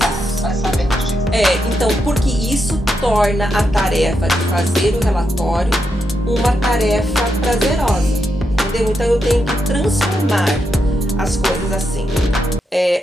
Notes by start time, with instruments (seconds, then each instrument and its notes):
Already playing: sub bass D#1, ambient pad A#3 G4 D#5
0.01 kalimba F3, clap, snare, closed hi-hat
0.12 closed hi-hat, shaker
0.19 sub bass D#1, kalimba G3
0.29 closed hi-hat
0.38 kalimba G3, closed hi-hat
0.55 kalimba G4
0.65 snare
0.73 kalimba D4, kick, closed hi-hat
0.91 kalimba A#3, clap
1.01 shaker
1.09 kalimba G3, closed hi-hat
1.27 sub bass A#1, kalimba G3, kick
1.45 kalimba F3, clap, closed hi-hat
1.55 snare, closed hi-hat
1.62 kalimba G3, shaker
1.72 snare, closed hi-hat
1.80 kalimba G4, closed hi-hat
1.90 snare, shaker
1.98 sub bass D#1, kalimba G3, kick
2.08 shaker
2.16 sub bass F1, kalimba G3, ambient pad G3 F4, kick, closed hi-hat
2.34 kalimba A#3
2.44 shaker
2.52 sub bass F1, kalimba G3, closed hi-hat
2.70 kalimba G3, kick
2.88 kalimba F3, clap, snare, closed hi-hat
2.98 closed hi-hat, shaker
3.05 sub bass F1, kalimba G3
3.16 closed hi-hat
3.23 kalimba G3, closed hi-hat
3.41 kalimba G4
3.51 snare
3.59 kalimba D4, kick, closed hi-hat
3.77 kalimba A#3, clap
3.87 shaker
3.94 kalimba G3, closed hi-hat
4.12 sub bass F2, kalimba C4, kick
4.30 kalimba F3, clap, closed hi-hat
4.41 snare, closed hi-hat
4.48 kalimba A#3, shaker
4.58 snare, closed hi-hat
4.66 kalimba G3, closed hi-hat
4.76 snare, shaker
4.84 sub bass F1, kalimba G4, kick
4.94 shaker
5.02 sub bass G#1, kalimba G3, ambient pad D#4 C5, kick, closed hi-hat
5.20 kalimba A#3
5.30 shaker
5.37 sub bass G#1, kalimba G3, closed hi-hat
5.55 kalimba G3, kick
5.73 sub bass G1, kalimba F3, clap, snare, closed hi-hat
5.83 closed hi-hat, shaker
5.91 sub bass G#1, kalimba G3
6.01 closed hi-hat
6.09 kalimba G3, closed hi-hat
6.27 kalimba G4
6.37 snare
6.45 kalimba D4, kick, closed hi-hat
6.63 kalimba A#3, clap
6.73 shaker
6.80 kalimba G3, closed hi-hat
6.91 closed hi-hat
6.98 sub bass A#1, kalimba C4, kick
7.16 kalimba F3, clap, closed hi-hat, swell
7.27 snare, closed hi-hat
7.34 kalimba G3, shaker
7.44 snare, closed hi-hat
7.52 sub bass D#1, kalimba G3, closed hi-hat
7.62 snare, shaker
7.70 kalimba D4, kick
7.80 shaker
7.88 sub bass G1, ambient pad G3 D4 A#4, kalimba G3, kick, closed hi-hat, crash
8.06 kalimba A#3
8.15 shaker
8.23 sub bass G1, kalimba G3, closed hi-hat
8.41 kalimba G3, kick
8.59 kalimba F3, clap, snare, closed hi-hat
8.69 closed hi-hat, shaker
8.77 sub bass G1, kalimba G3
8.87 closed hi-hat
8.95 kalimba G3, closed hi-hat
9.13 kalimba G4
9.22 snare
9.31 kalimba D4, kick, closed hi-hat
9.48 kalimba A#3, clap
9.58 shaker
9.66 kalimba G3, closed hi-hat
9.84 sub bass G2, kalimba C4, kick
10.02 kalimba F3, clap, closed hi-hat
10.12 snare, closed hi-hat
10.20 kalimba A#3, shaker
10.30 snare, closed hi-hat
10.37 kalimba G3, closed hi-hat
10.47 snare, shaker
10.55 sub bass G1, kalimba G4, kick
10.66 shaker
10.73 sub bass D#1, kalimba G3, ambient pad D#4, kick, closed hi-hat
10.91 kalimba A#3
11.01 shaker
11.09 sub bass D#1, kalimba G3, closed hi-hat
11.27 kalimba G3, kick
11.45 kalimba F3, clap, snare, closed hi-hat
11.55 closed hi-hat, shaker
11.62 sub bass D#1, kalimba G3
11.73 closed hi-hat
11.81 kalimba G3, closed hi-hat
11.99 kalimba G4
12.09 snare
12.11 snare
12.12 snare
12.14 kalimba D4, kick, snare
12.17 snare, closed hi-hat
12.19 snare
12.22 snare
12.24 snare
12.34 kalimba A#3, clap
12.44 shaker
12.52 kalimba G3, closed hi-hat